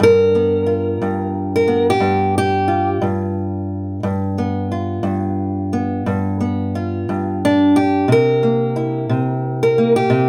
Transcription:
0, 0, Header, 1, 2, 480
1, 0, Start_track
1, 0, Tempo, 673401
1, 6, Time_signature, 12, 3, 24, 8
1, 7333, End_track
2, 0, Start_track
2, 0, Title_t, "Steel-string acoustic guitar"
2, 0, Program_c, 0, 25
2, 0, Note_on_c, 0, 43, 77
2, 24, Note_on_c, 0, 70, 106
2, 250, Note_on_c, 0, 59, 48
2, 474, Note_on_c, 0, 65, 46
2, 721, Note_off_c, 0, 43, 0
2, 724, Note_on_c, 0, 43, 72
2, 1094, Note_off_c, 0, 70, 0
2, 1109, Note_on_c, 0, 70, 76
2, 1192, Note_off_c, 0, 59, 0
2, 1195, Note_on_c, 0, 59, 48
2, 1337, Note_off_c, 0, 70, 0
2, 1354, Note_on_c, 0, 67, 83
2, 1425, Note_off_c, 0, 43, 0
2, 1427, Note_on_c, 0, 43, 73
2, 1686, Note_off_c, 0, 67, 0
2, 1695, Note_on_c, 0, 67, 89
2, 1900, Note_off_c, 0, 65, 0
2, 1909, Note_on_c, 0, 65, 50
2, 2141, Note_off_c, 0, 43, 0
2, 2150, Note_on_c, 0, 43, 72
2, 2169, Note_off_c, 0, 67, 0
2, 2847, Note_off_c, 0, 65, 0
2, 2848, Note_off_c, 0, 43, 0
2, 2850, Note_off_c, 0, 59, 0
2, 2875, Note_on_c, 0, 43, 74
2, 3124, Note_on_c, 0, 59, 44
2, 3361, Note_on_c, 0, 65, 47
2, 3576, Note_off_c, 0, 43, 0
2, 3585, Note_on_c, 0, 43, 69
2, 4075, Note_off_c, 0, 59, 0
2, 4084, Note_on_c, 0, 59, 47
2, 4314, Note_off_c, 0, 43, 0
2, 4321, Note_on_c, 0, 43, 74
2, 4557, Note_off_c, 0, 59, 0
2, 4566, Note_on_c, 0, 59, 48
2, 4802, Note_off_c, 0, 65, 0
2, 4813, Note_on_c, 0, 65, 47
2, 5042, Note_off_c, 0, 43, 0
2, 5054, Note_on_c, 0, 43, 67
2, 5288, Note_off_c, 0, 65, 0
2, 5310, Note_on_c, 0, 62, 91
2, 5532, Note_on_c, 0, 67, 89
2, 5536, Note_off_c, 0, 62, 0
2, 5736, Note_off_c, 0, 59, 0
2, 5740, Note_off_c, 0, 43, 0
2, 5760, Note_on_c, 0, 48, 71
2, 5768, Note_off_c, 0, 67, 0
2, 5790, Note_on_c, 0, 70, 94
2, 6009, Note_on_c, 0, 58, 45
2, 6244, Note_on_c, 0, 64, 46
2, 6480, Note_off_c, 0, 48, 0
2, 6483, Note_on_c, 0, 48, 67
2, 6854, Note_off_c, 0, 70, 0
2, 6863, Note_on_c, 0, 70, 77
2, 6968, Note_off_c, 0, 58, 0
2, 6971, Note_on_c, 0, 58, 48
2, 7093, Note_off_c, 0, 70, 0
2, 7100, Note_on_c, 0, 67, 86
2, 7195, Note_off_c, 0, 48, 0
2, 7198, Note_on_c, 0, 48, 78
2, 7333, Note_off_c, 0, 48, 0
2, 7333, Note_off_c, 0, 58, 0
2, 7333, Note_off_c, 0, 64, 0
2, 7333, Note_off_c, 0, 67, 0
2, 7333, End_track
0, 0, End_of_file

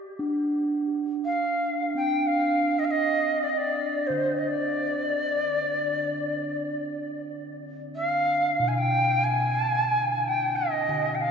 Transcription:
0, 0, Header, 1, 3, 480
1, 0, Start_track
1, 0, Tempo, 500000
1, 10852, End_track
2, 0, Start_track
2, 0, Title_t, "Native American-style wooden flute"
2, 0, Program_c, 0, 77
2, 1193, Note_on_c, 0, 77, 84
2, 1840, Note_off_c, 0, 77, 0
2, 1884, Note_on_c, 0, 79, 82
2, 2177, Note_on_c, 0, 77, 79
2, 2191, Note_off_c, 0, 79, 0
2, 2672, Note_on_c, 0, 75, 76
2, 2687, Note_off_c, 0, 77, 0
2, 2724, Note_on_c, 0, 77, 73
2, 2738, Note_off_c, 0, 75, 0
2, 2785, Note_on_c, 0, 75, 82
2, 2800, Note_off_c, 0, 77, 0
2, 3293, Note_on_c, 0, 74, 71
2, 3307, Note_off_c, 0, 75, 0
2, 3348, Note_on_c, 0, 75, 62
2, 3363, Note_off_c, 0, 74, 0
2, 3428, Note_on_c, 0, 74, 73
2, 3442, Note_off_c, 0, 75, 0
2, 3900, Note_on_c, 0, 72, 71
2, 3914, Note_off_c, 0, 74, 0
2, 4207, Note_on_c, 0, 75, 52
2, 4222, Note_off_c, 0, 72, 0
2, 4296, Note_on_c, 0, 74, 79
2, 4311, Note_off_c, 0, 75, 0
2, 6515, Note_off_c, 0, 74, 0
2, 7632, Note_on_c, 0, 77, 93
2, 8328, Note_on_c, 0, 80, 57
2, 8342, Note_off_c, 0, 77, 0
2, 8425, Note_on_c, 0, 79, 87
2, 8440, Note_off_c, 0, 80, 0
2, 8866, Note_on_c, 0, 80, 99
2, 8880, Note_off_c, 0, 79, 0
2, 9868, Note_on_c, 0, 79, 88
2, 9882, Note_off_c, 0, 80, 0
2, 10131, Note_on_c, 0, 75, 72
2, 10145, Note_off_c, 0, 79, 0
2, 10697, Note_on_c, 0, 79, 55
2, 10711, Note_off_c, 0, 75, 0
2, 10754, Note_on_c, 0, 77, 73
2, 10769, Note_off_c, 0, 79, 0
2, 10852, Note_off_c, 0, 77, 0
2, 10852, End_track
3, 0, Start_track
3, 0, Title_t, "Singing bowl"
3, 0, Program_c, 1, 14
3, 185, Note_on_c, 1, 62, 71
3, 1870, Note_on_c, 1, 60, 40
3, 3936, Note_on_c, 1, 50, 43
3, 7348, Note_off_c, 1, 62, 0
3, 8252, Note_on_c, 1, 47, 61
3, 9036, Note_off_c, 1, 60, 0
3, 10441, Note_off_c, 1, 50, 0
3, 10452, Note_on_c, 1, 50, 60
3, 10852, Note_off_c, 1, 47, 0
3, 10852, Note_off_c, 1, 50, 0
3, 10852, End_track
0, 0, End_of_file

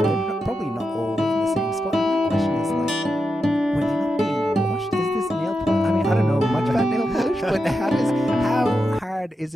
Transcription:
0, 0, Header, 1, 2, 480
1, 0, Start_track
1, 0, Key_signature, 1, "major"
1, 0, Tempo, 750000
1, 31, Time_signature, 6, 3, 24, 8
1, 5752, End_track
2, 0, Start_track
2, 0, Title_t, "Steel-string acoustic guitar"
2, 0, Program_c, 0, 25
2, 0, Note_on_c, 0, 55, 47
2, 26, Note_on_c, 0, 67, 74
2, 34, Note_on_c, 0, 43, 50
2, 261, Note_off_c, 0, 67, 0
2, 263, Note_on_c, 0, 66, 58
2, 470, Note_off_c, 0, 43, 0
2, 510, Note_off_c, 0, 66, 0
2, 512, Note_on_c, 0, 64, 59
2, 746, Note_off_c, 0, 64, 0
2, 754, Note_on_c, 0, 64, 69
2, 766, Note_on_c, 0, 50, 41
2, 997, Note_off_c, 0, 64, 0
2, 999, Note_on_c, 0, 67, 71
2, 1198, Note_off_c, 0, 50, 0
2, 1233, Note_off_c, 0, 67, 0
2, 1235, Note_on_c, 0, 64, 73
2, 1467, Note_off_c, 0, 64, 0
2, 1474, Note_on_c, 0, 64, 67
2, 1483, Note_on_c, 0, 43, 57
2, 1484, Note_off_c, 0, 55, 0
2, 1488, Note_on_c, 0, 52, 38
2, 1492, Note_on_c, 0, 55, 39
2, 1497, Note_on_c, 0, 62, 36
2, 1720, Note_off_c, 0, 62, 0
2, 1722, Note_on_c, 0, 59, 34
2, 1843, Note_off_c, 0, 59, 0
2, 1843, Note_on_c, 0, 62, 24
2, 1914, Note_off_c, 0, 43, 0
2, 1945, Note_off_c, 0, 62, 0
2, 1953, Note_on_c, 0, 62, 59
2, 2190, Note_off_c, 0, 62, 0
2, 2198, Note_on_c, 0, 62, 67
2, 2201, Note_off_c, 0, 52, 0
2, 2203, Note_on_c, 0, 52, 50
2, 2433, Note_off_c, 0, 64, 0
2, 2441, Note_on_c, 0, 64, 59
2, 2632, Note_off_c, 0, 52, 0
2, 2679, Note_off_c, 0, 64, 0
2, 2681, Note_on_c, 0, 69, 81
2, 2914, Note_off_c, 0, 69, 0
2, 2916, Note_off_c, 0, 62, 0
2, 2916, Note_on_c, 0, 67, 80
2, 2919, Note_on_c, 0, 45, 57
2, 2922, Note_off_c, 0, 55, 0
2, 3150, Note_off_c, 0, 67, 0
2, 3152, Note_on_c, 0, 66, 69
2, 3348, Note_off_c, 0, 45, 0
2, 3390, Note_off_c, 0, 66, 0
2, 3393, Note_on_c, 0, 64, 69
2, 3619, Note_off_c, 0, 64, 0
2, 3627, Note_on_c, 0, 64, 68
2, 3634, Note_on_c, 0, 43, 49
2, 3865, Note_off_c, 0, 64, 0
2, 3868, Note_on_c, 0, 67, 67
2, 3871, Note_off_c, 0, 43, 0
2, 3876, Note_on_c, 0, 45, 49
2, 4101, Note_off_c, 0, 67, 0
2, 4103, Note_on_c, 0, 69, 80
2, 4111, Note_off_c, 0, 45, 0
2, 4117, Note_on_c, 0, 47, 52
2, 4342, Note_off_c, 0, 69, 0
2, 4344, Note_on_c, 0, 67, 73
2, 4348, Note_off_c, 0, 47, 0
2, 4350, Note_on_c, 0, 48, 60
2, 4597, Note_on_c, 0, 62, 31
2, 4780, Note_off_c, 0, 48, 0
2, 4825, Note_off_c, 0, 67, 0
2, 4828, Note_on_c, 0, 64, 67
2, 5060, Note_off_c, 0, 62, 0
2, 5062, Note_on_c, 0, 62, 67
2, 5072, Note_on_c, 0, 48, 52
2, 5292, Note_off_c, 0, 64, 0
2, 5299, Note_on_c, 0, 64, 68
2, 5311, Note_off_c, 0, 48, 0
2, 5321, Note_on_c, 0, 47, 46
2, 5537, Note_off_c, 0, 64, 0
2, 5540, Note_on_c, 0, 69, 65
2, 5557, Note_off_c, 0, 47, 0
2, 5560, Note_on_c, 0, 45, 41
2, 5752, Note_off_c, 0, 45, 0
2, 5752, Note_off_c, 0, 62, 0
2, 5752, Note_off_c, 0, 69, 0
2, 5752, End_track
0, 0, End_of_file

